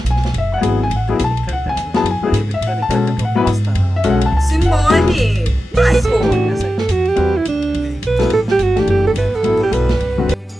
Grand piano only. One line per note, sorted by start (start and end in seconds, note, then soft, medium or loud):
0.10 0.35 G#5 medium
0.38 0.53 E5 medium
0.54 0.79 F#5 medium
0.61 0.78 F#3 medium
0.61 0.77 B3 medium
0.61 0.78 E4 medium
0.61 0.78 G#4 medium
0.83 0.93 G#5 medium
0.96 1.20 F#5 medium
1.09 1.19 F#3 medium
1.09 1.19 B3 medium
1.09 1.19 E4 medium
1.09 1.19 G#4 medium
1.24 1.49 A5 medium
1.53 1.67 F#5 medium
1.69 1.94 G#5 medium
1.94 2.04 F#3 medium
1.94 2.04 B3 medium
1.94 2.04 E4 medium
1.94 2.05 G#4 medium
1.94 2.06 A5 loud
2.11 2.35 G#5 medium
2.23 2.33 F#3 medium
2.23 2.33 B3 medium
2.23 2.33 E4 medium
2.23 2.33 G#4 medium
2.54 2.63 E5 medium
2.67 2.82 F#5 medium
2.82 2.92 A5 medium
2.90 3.06 G#3 medium
2.90 3.06 C#4 medium
2.90 3.06 F#4 medium
2.90 3.06 A4 medium
2.95 3.20 A5 medium
3.25 3.49 F#5 medium
3.35 3.46 F#3 medium
3.35 3.46 B3 medium
3.35 3.46 E4 medium
3.35 3.47 B4 loud
3.96 4.06 E5 medium
4.04 4.20 G#3 medium
4.04 4.20 C#4 medium
4.04 4.20 F#4 medium
4.04 4.20 A4 medium
4.10 4.24 F#5 medium
4.26 4.35 A5 medium
4.37 4.61 A5 medium
4.66 4.90 F#5 medium
4.90 5.05 F#3 loud
4.90 5.05 B3 medium
4.90 5.05 E4 medium
4.90 5.06 G#4 medium
6.20 6.57 E3 medium
6.20 6.58 A3 medium
6.20 6.58 D4 medium
6.20 6.58 G4 medium
7.16 7.32 G3 medium
7.16 7.32 C4 medium
7.16 7.32 F#4 medium
7.16 7.33 B4 medium
8.19 8.29 F#3 medium
8.19 8.29 B3 medium
8.19 8.29 E4 medium
8.19 8.29 A4 medium
8.76 9.13 E3 medium
8.76 9.13 A3 medium
8.76 9.14 D4 medium
8.76 9.13 G4 medium
9.43 9.59 F#3 medium
9.43 9.60 B3 medium
9.43 9.60 E4 medium
9.43 9.60 A4 medium
9.70 9.87 F#3 medium
9.70 9.87 B3 medium
9.70 9.87 E4 soft
9.70 9.87 A4 medium
10.18 10.34 D3 medium
10.18 10.34 G3 medium
10.18 10.34 C4 medium
10.18 10.34 F#4 medium